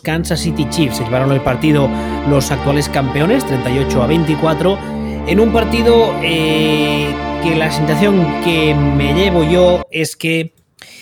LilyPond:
<<
  \new Staff \with { instrumentName = "Violin section" } { \time 6/8 \key d \minor \tempo 4. = 49 r8 a'4. a'4 | bes'8 bes'4. bes'4 | r8 a'4. a'4~ | a'8 a'4. a'4 | }
  \new Staff \with { instrumentName = "Violin section" } { \time 6/8 \key d \minor r8 f'4. f'4 | g'8 g'4. g'4 | r8 f'4. f'4~ | f'8 f'4. f'4 | }
  \new Staff \with { instrumentName = "Viola section" } { \time 6/8 \key d \minor r8 d'4. d'4 | d'8 d'4. d'4 | r8 d'4. d'4~ | d'8 d'4. d'4 | }
  \new Staff \with { instrumentName = "Cello section" } { \clef bass \time 6/8 \key d \minor d,4. d,4. | d,4. d,4. | d,4. d,4. | d,4. d,4. | }
  \new Staff \with { instrumentName = "Double bass section" } { \clef bass \time 6/8 \key d \minor d,4. d,4. | d,4. d,4. | d,4. d,4. | d,4. d,4. | }
>>